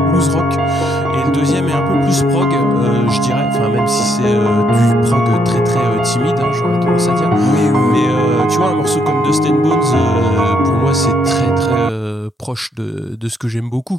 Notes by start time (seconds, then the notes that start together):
Already playing: F#2 C#3 A#4 F5 C#6
0.13 A#4
0.38 F5 C#6
0.58 F5
0.81 A#4
1.05 F5 C#6
1.27 C#3
1.49 C#3 A#4
1.72 F5 C#6
1.94 C#3 F5
2.18 G#4
2.41 F5 C6
2.62 G#3
2.86 G#4
3.08 F5 C6
3.30 F5
3.54 G#4
3.77 F5 C6
4.00 G#3
4.24 G#3 G#4
4.46 F5 C6
4.68 A#2 F5
4.90 G#4
5.12 F5 C#6
5.33 F3
5.54 G#4
5.75 F5 C#6
5.98 F5
6.21 G#4
6.42 F5 C#6
6.64 F3
6.86 F3 G#4
7.08 F5 C#6
7.31 G#2 F#5
7.53 G#4
7.74 F#5 C6
7.96 D#3
8.17 G#4
8.39 F#5 C6
8.61 F#5
8.84 G#4
9.06 F#5 C6
9.27 D#3
9.49 D#3 G#4
9.71 F#5 C6
9.93 F#2 F5
10.15 A#4
10.38 F5 C#6
10.59 C#3
10.81 A#4
11.03 F5 C#6
11.26 F5
11.49 A#4
11.71 F5 C#6